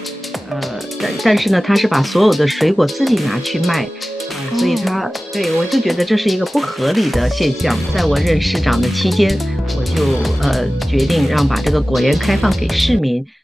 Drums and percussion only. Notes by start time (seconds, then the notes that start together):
0.05 closed hi-hat, shekere
0.24 closed hi-hat, shekere
0.34 kick, closed hi-hat, shekere
0.62 kick, closed hi-hat, shekere
0.80 closed hi-hat, shekere
0.91 closed hi-hat, shekere
1.00 snare
1.19 cross-stick, closed hi-hat, shekere
1.29 cross-stick
1.37 kick, cross-stick, closed hi-hat, shekere
1.48 closed hi-hat, shekere
1.76 closed hi-hat, shekere
1.94 kick, closed hi-hat, shekere
2.04 snare, shekere
2.32 closed hi-hat, shekere
2.51 closed hi-hat, shekere
2.61 kick, closed hi-hat, shekere
2.88 closed hi-hat, shekere
3.07 kick, closed hi-hat, shekere
3.17 snare, closed hi-hat, shekere
3.46 closed hi-hat, shekere
3.64 closed hi-hat, shekere
3.74 closed hi-hat, shekere
4.01 cross-stick, closed hi-hat, shekere
4.20 closed hi-hat, shekere
4.30 snare, shekere
4.48 cross-stick
4.58 closed hi-hat, shekere
4.76 closed hi-hat, shekere
4.87 kick, closed hi-hat, shekere
5.15 kick, closed hi-hat, shekere
5.33 closed hi-hat, shekere
5.43 snare, closed hi-hat, shekere
5.72 cross-stick, closed hi-hat, shekere
5.90 kick, closed hi-hat, shekere
6.00 closed hi-hat, shekere
6.29 closed hi-hat, shekere
6.46 kick, closed hi-hat, shekere
6.54 snare, closed hi-hat
6.76 snare
6.82 snare
6.85 snare
6.95 snare
7.14 kick, closed hi-hat, crash, shekere
7.42 shekere
7.60 closed hi-hat, shekere
7.70 snare, closed hi-hat, shekere
7.98 kick, closed hi-hat, shekere
8.16 kick, closed hi-hat, shekere
8.27 closed hi-hat, shekere
8.55 kick, cross-stick, closed hi-hat, shekere
8.72 closed hi-hat, shekere
8.83 snare, closed hi-hat, shekere
9.01 cross-stick
9.11 closed hi-hat, shekere
9.29 closed hi-hat, shekere
9.40 closed hi-hat, shekere
9.69 shekere
9.86 closed hi-hat, shekere
9.96 snare, closed hi-hat, shekere
10.25 kick, cross-stick, snare, closed hi-hat, shekere
10.42 closed hi-hat, shekere
10.53 closed hi-hat, shekere
10.81 kick, closed hi-hat, shekere
10.99 closed hi-hat, shekere
11.10 snare, closed hi-hat, shekere
11.38 kick, closed hi-hat, shekere
11.56 closed hi-hat, shekere
11.66 kick, closed hi-hat, shekere
11.96 shekere
12.13 closed hi-hat, shekere
12.23 snare, closed hi-hat, shekere
12.52 kick, closed hi-hat, shekere
12.70 kick, closed hi-hat, shekere
12.80 closed hi-hat, shekere